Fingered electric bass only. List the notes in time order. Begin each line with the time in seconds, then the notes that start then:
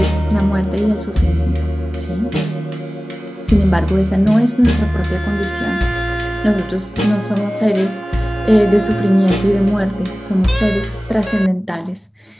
Already playing: D#2
1.16 D#2
2.33 D#3
3.48 D#2
4.25 D#3
4.63 D#2
5.81 A#1
6.97 A#2
8.13 A#1
8.90 A#2
9.30 A#1
10.44 A#1